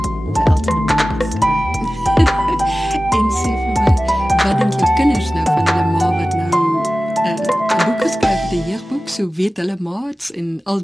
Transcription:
Already playing: C3 E3 A3 E4 C6
0.04 A1, closed hi-hat
0.26 A2
0.35 A1 A5, closed hi-hat
0.47 kick
0.57 E2, closed hi-hat
0.64 closed hi-hat
0.68 C6, cross-stick, closed hi-hat
0.73 A1
0.89 G1 A5, clap, closed hi-hat
0.99 clap, closed hi-hat
1.11 A1
1.21 cross-stick, open hi-hat
1.32 A2, closed hi-hat
1.42 E1 G3 B3 G4 G5 B5, closed hi-hat
1.63 E2
1.74 E1, closed hi-hat
1.84 B5
2.06 G1 G5, closed hi-hat
2.17 kick
2.27 clap, closed hi-hat
2.38 B5
2.59 G5, closed hi-hat
2.69 A5
2.91 G5, closed hi-hat
3.12 C2 C4 C6, closed hi-hat
3.33 E2 F#5
3.44 C2, closed hi-hat
3.76 C2 A5, closed hi-hat
3.87 kick
3.97 E5, closed hi-hat
4.08 B5, closed hi-hat
4.18 G5
4.30 C2 G5, closed hi-hat
4.40 clap, closed hi-hat
4.51 C3
4.61 cross-stick
4.72 closed hi-hat
4.79 D2 D3 F#3 A3 F#4 F#5 A5, closed hi-hat
4.86 closed hi-hat
5.04 C2
5.15 D2, closed hi-hat
5.25 A5
5.46 D3 F#5, closed hi-hat
5.57 F#2
5.67 clap, closed hi-hat
5.79 A5
6.00 F#5, closed hi-hat
6.10 G5
6.31 F#5, closed hi-hat
6.53 C3 E3 E4 C6, closed hi-hat
6.74 E5
6.85 closed hi-hat
7.16 A5, closed hi-hat
7.38 D5, closed hi-hat
7.45 closed hi-hat
7.49 C6, cross-stick, closed hi-hat
7.59 E5
7.70 A5, clap, closed hi-hat
7.80 clap, closed hi-hat
8.02 cross-stick, open hi-hat
8.13 closed hi-hat
8.23 E1 E5 G5, snare, crash

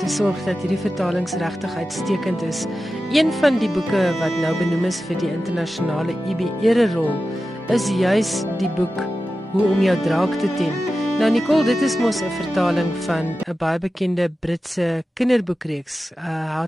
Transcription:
Already playing: G1 G2 D3 G3 A3 B3 D4 F#4 B4 F#5
0.04 G1 G2 D4 F#4
0.36 B3
0.67 G3 D4 F#4 B4
0.99 F#4 D5
1.31 G3 D4 F#4 B4 F#5
1.63 F#4 A5
1.95 A1 A2 C3 E3 G3 B3 E4 G4 A4
2.27 A3
2.60 G3 C4 E4 A4
2.91 B3 G4
3.23 G3 C4 E4 A4
3.55 D4 G4
3.86 C2 C3 E3 G3 C4 D4 E4 G4 A4
4.19 A3
4.50 G3 C4 E4 A4
4.82 G4
5.14 G3 C4 E4 B4
5.46 G4
5.77 C2 C3 E3 G3 C4 D4 E4 G4 A4
6.09 A3
6.41 G3 C4 E4 A4
6.72 A3
7.04 G3 C4 E4 G4 A4
7.36 C4
7.68 C2 C3 E3 G4
8.00 A3 D5
8.31 G3 C4 E4 A4 D5
8.47 E5
8.64 A3 F#5
8.95 G3 C4 E4 G4 A4 G5
9.27 C4 A5
9.59 B1 B2 F#3 A3 B3 D4 A4 F#5
9.63 B3
9.91 A3 D4
10.23 F#3 B3 D4 A4
10.55 F#4
10.72 F#4
10.86 F#3 B3 D4 F#4
11.19 F#4
11.36 E4
11.50 D2 D3 F#3 A3 D4 F#4 A4
11.82 A3
12.00 E4
12.14 F#3 A3 D4 E4 A4
12.45 D4 F#4
12.76 F#3 A3 D4 A4
13.08 F#4
13.40 E2 E3 G3 B3

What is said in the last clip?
te sorg dat hierdie vertalings regtig uitstekend is. Een van die boeke wat nou benoem is vir die internasionale IB ererol is juis die boek hoe om jou draak te tem. Nou Nicole, dit is mos 'n vertaling van 'n baie bekende Britse kinderboekreeks, uh, How